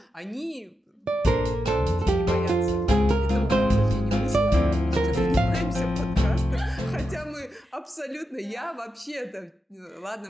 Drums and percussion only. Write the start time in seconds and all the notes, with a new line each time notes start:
1.25 kick, closed hi-hat
1.45 closed hi-hat
1.65 cross-stick, closed hi-hat
1.86 kick, closed hi-hat
2.07 kick, closed hi-hat
2.27 cross-stick, closed hi-hat
2.47 closed hi-hat
2.68 kick, closed hi-hat
2.88 kick, cross-stick, closed hi-hat
3.09 closed hi-hat
3.29 closed hi-hat
3.50 kick, cross-stick, closed hi-hat
3.70 kick, closed hi-hat
3.90 closed hi-hat
4.11 cross-stick, closed hi-hat
4.31 kick, closed hi-hat
4.52 kick, closed hi-hat
4.72 closed hi-hat
4.93 cross-stick, closed hi-hat
5.13 kick, closed hi-hat
5.34 kick, closed hi-hat
5.55 cross-stick, closed hi-hat
5.75 closed hi-hat
5.96 kick, closed hi-hat
6.17 kick, cross-stick, closed hi-hat
6.37 closed hi-hat
6.58 closed hi-hat
6.78 kick, cross-stick, closed hi-hat
6.98 kick, closed hi-hat
7.19 closed hi-hat
7.39 cross-stick, closed hi-hat
7.60 kick, closed hi-hat